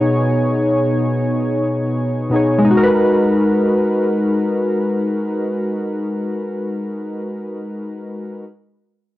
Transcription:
synth keys
Already playing: B2 B3 D#4 G#4 C#5
2.30 B2 B3 D#4
2.34 G#4 C#5
2.58 G#3
2.65 D#4
2.71 F#4
2.77 A#4
2.83 B4

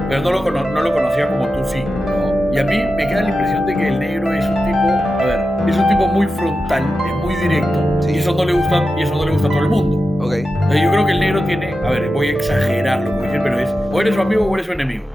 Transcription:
harp
Already playing: C2 G2 D3 G3 B3 D4 G4 B4 D5
0.01 E4
0.46 C5
0.65 E5
0.80 D5
0.97 E5
1.12 D5
1.22 C2
1.27 G3
1.33 E4
1.44 C5
1.86 B1
1.91 G3
1.96 D4
2.01 G4
2.07 D5
2.56 F5
2.68 E5
3.01 F5
3.10 B1
3.16 G3
3.20 D4
3.25 G4 A5
3.31 G5
3.75 C2
3.80 G3
3.85 C4 G4
4.25 E5
4.41 F5
4.56 A5
4.73 G5
4.88 F5
4.99 C2
5.04 G3 D5
5.09 C4
5.14 G4
5.19 E5
5.58 E2
5.63 G3
5.69 C4
5.73 G4
5.78 G5
6.38 A5
6.70 B5
6.78 E2
6.84 G3
6.88 C4
6.95 G4
6.99 C6
7.42 F2
7.46 D3
7.51 A3
7.57 A4
7.62 F5
8.54 G5
8.65 F2
8.70 D3 B5
8.77 A3 A4
8.86 A5
9.28 G2
9.34 D3
9.39 G3
9.44 F4
9.50 B5
10.45 A5
10.55 G2
10.60 D3 F5
10.66 G3
10.70 F4
10.76 G5
11.20 C2
11.25 E3
11.30 G3
11.35 E4
11.72 C5
11.82 A2
11.87 E3
11.92 A3
11.98 E4
12.35 D5
12.49 G2
12.54 G3
12.59 B3
12.64 F4
12.69 E5
13.06 D5
13.20 C2 E5
13.24 G3
13.30 C4
13.35 E4
13.40 D5
13.91 C2
13.96 G3
14.02 C4
14.07 E4
14.11 C5

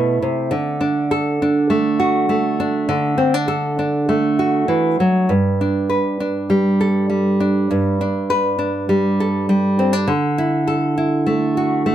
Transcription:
nylon-string guitar
Already playing: B2 A3 E4 C5
0.22 C3
0.51 D3
0.81 D4
1.11 A4
1.42 D4
1.70 A3
2.00 F#4
2.29 A3
2.60 D4
2.89 D3
3.18 C4
3.34 D4
3.48 A4
3.79 D4
4.09 A3
4.39 F#4
4.68 E3
5.00 F#3
5.29 G2
5.61 D4
5.90 B4
6.20 D4
6.50 G3
6.81 A4
7.10 G3
7.40 D4
7.71 G2
8.01 D4
8.30 B4
8.59 D4
8.89 G3
9.20 A4
9.49 G3
9.79 C4
9.93 D4
10.08 D3
10.38 E4
10.67 A4
10.98 E4
11.26 A3
11.57 F#4
11.86 A3

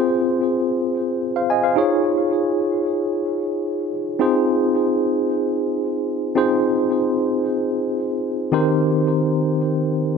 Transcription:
tine electric piano
Already playing: C4 F4 G#4 C5
1.36 C5 F5
1.50 D#5 G#5
1.64 C5 F5
1.76 D#4 F4 G#4 C#5
4.19 C4 D#4 F4 G#4 C5
6.35 C4 D#4 F4 G#4 C5
8.52 D#3 C4 D#4 G4 A#4 C5

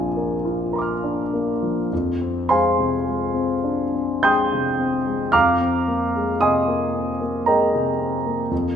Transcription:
grand piano
Already playing: A#1 A#2 F3 A#3 C4 D4 F4 G#5
0.17 A#4
0.45 F4
0.73 A#4 A#5 C6
0.79 D6 F6
1.04 D4
1.33 A#3
1.62 F3
1.93 F2
2.21 C4
2.49 G#3 C5 F5 G#5 C6
2.79 C3
3.06 G#3
3.34 C4
3.64 D4
3.94 C4
4.23 G#3 G5 C6 D#6 G6
4.53 C3
4.79 C4
5.06 G#3
5.32 F2 F5 A#5 D6 F6
5.61 C4
5.88 A#3
6.16 G#3
6.41 C3 D#5 G#5 C6 D#6
6.68 A#3
6.95 C4
7.21 A#3
7.46 G#3 A#4 D#5 G5 A#5
7.74 C3
8.00 C4
8.26 A#3
8.51 F2

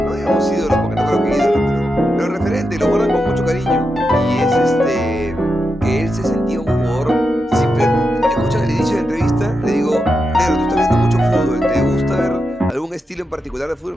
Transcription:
grand piano
Already playing: D2 G#4 E5
0.27 F#3 G#3 C#4 D4 E4 C#5 G#5
0.69 A1 C#5 G#5
0.97 A4 F#5
1.12 F#3 G#3 C#4 D4 E4
1.31 D5
1.39 F5
1.43 G#4
1.55 C#2
1.97 F3 A#3 B3 C#4 D#4
2.39 G#1
2.81 F3 A#3 B3 C#4 D#4 D#5
2.85 G#4
3.09 F#5
3.13 B4
3.25 C2
3.66 E3 B3 C4 D4 B4 G5
3.96 A5
4.00 C5
4.09 G1 B2 D5 B5
4.38 B4 G5
4.52 E3 B3 C4 D4 B4 F#5
4.80 E4 C#5
4.95 E2
5.38 E3 G3 D4
5.81 A1
6.23 G3 A3 B3 C#4
6.67 B1 F#4 D#5
7.08 A#3 B3 D#4 A#4 F#5
7.51 F#1 A#2 A#4 F#5
7.80 B4 G#5
7.93 A#3 B3 D#4
8.23 C#5 A#5
8.36 F#1 A#2
8.79 A#3 B3 D#4
9.20 A#1 D3
9.63 F#3 G#3 A#3 D4
9.92 C#5 E5
10.06 D#2 D#5 F#5
10.35 F#5 A#5
10.47 F#3 C#4 D#4
10.68 G5
10.77 E5 G#5
10.90 A#1 A#2
11.19 D#5 F#5
11.32 F#3 C#4 D#4 A#4 D#5
11.62 C#5 E5
11.75 C#2 C#3
12.17 B3 C#4 E4
12.60 F#2

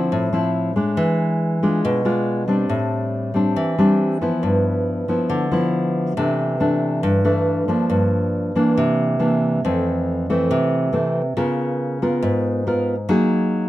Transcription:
nylon-string guitar
Already playing: F3 C4 E4
0.12 A2
0.33 F3 C4 E4
0.76 G#3 D4
0.97 E3
1.63 G#3 D4 F4
1.85 B2
2.05 G#3 D4 F4
2.48 G3 C4 D4
2.69 A2
3.34 G3 C4 D4
3.56 E3
3.78 G3 C4 D4
4.21 F3 B3 E4
4.43 G2
5.08 F3 B3 E4
5.30 D3
5.51 F3 B3 E4
6.17 C3 E3 A3 D4
6.60 E3 A3 D4
7.03 G2
7.25 E3 A3 D4
7.68 F3 A#3 D4
7.90 G2
8.55 E3 A#3 D4
8.78 C3
9.19 E3 A#3 D4
9.65 F2 E3 A3 C4
10.30 E3 A3 C4
10.51 C3
10.93 E3 A3 C4
11.37 C#3 B3 F4 A#4
12.02 B3 F4 A#4
12.22 G#2
12.67 B3 F4 A#4
13.09 F#3 A#3 D#4 G#4

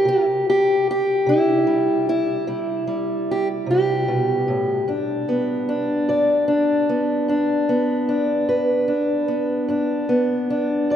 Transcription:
steel-string acoustic guitar
Already playing: G3 G4
0.05 C3 E4
0.50 G4
0.91 G4
1.27 C3 E4
1.67 G3
2.09 E4
2.47 C3 G3
2.87 G3
3.31 G4
3.66 C3
3.71 G4
4.08 B2
4.48 A2
4.88 G2 D4
5.29 B3
5.69 D4
6.09 G2 D5
6.48 D4
6.89 B3
7.28 G2 D4
7.69 B3
8.09 D4
8.49 G2 B4
8.88 D4
9.28 B3
9.68 G2 D4
10.09 B3
10.50 D4
10.90 G2 D5

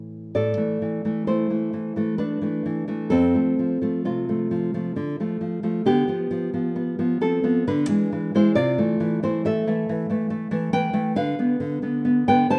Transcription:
nylon-string guitar
Already playing: A2 E3
0.35 A2 A4 D5
0.57 E3 A3
0.82 E3
1.05 E3 A3
1.27 A3 E4 C5
1.50 E3 A3
1.73 E3
1.96 E3 A3
2.18 A3 D4 B4
2.42 E3 A3
2.66 E3
2.88 E3 A3
3.10 F2 C4 A4
3.34 F3 A3
3.59 F3
3.82 F3 A3
4.05 C3 A3 F4
4.29 F3 A3
4.51 F3
4.74 F3 A3
4.96 D3
5.20 F3 A3
5.41 F3
5.63 F3 A3
5.86 D3 B3 G4
6.08 F3 B3
6.31 F3
6.54 F3 B3
6.76 B3
6.99 F3 B3
7.21 F3 C4 A4
7.44 F3 B3
7.67 D3 D4 B4
7.88 E3 G#3
8.12 E3
8.35 E3 G#3 E4 C5
8.55 C3 F4 D5
8.78 E3 A3
9.00 E3
9.23 E3 A3 E4 C5
9.45 A3 A4 E5
9.67 E3 A3
9.89 E3
10.10 E3 A3
10.30 A3
10.51 E3 A3
10.73 E3 B4 G5
10.93 E3 A3
11.16 D3 B4 F5
11.39 D3 B3
11.60 D3
11.82 D3 B3
12.05 B3
12.28 D3 B3 B4 G5
12.50 D3 C5 A5

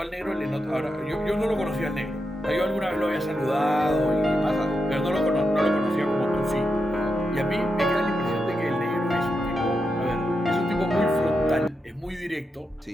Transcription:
upright piano
0.21 G#2
0.67 D#3
1.13 G#3
1.56 C4
2.44 D#4 C5
2.91 G#2
3.15 D#3
3.36 G#3
3.59 C4
3.80 D#3 D#5
4.05 G#3
4.24 D#3 F5
4.49 C4
4.71 G#3
4.93 C4
5.15 D#3 D#5
5.38 G#3
5.58 G#2 F4 C#5
5.85 F3
6.06 G#3
6.28 F3
6.51 G#3
6.73 F3
6.94 G#2
7.16 F3
7.37 G#3
7.59 F3
7.80 G#3 F4 C#5
8.03 F3
8.25 A#2
8.48 F3
8.71 C#4
8.93 F3
9.10 C#4 F5
9.38 F3
9.56 A#2 G5
9.82 F3
10.05 C#4
10.28 F3
10.46 F5
10.51 C#4
10.72 F3
10.91 D#2 G4 D#5
11.17 A#2
11.40 D#3
11.62 G3

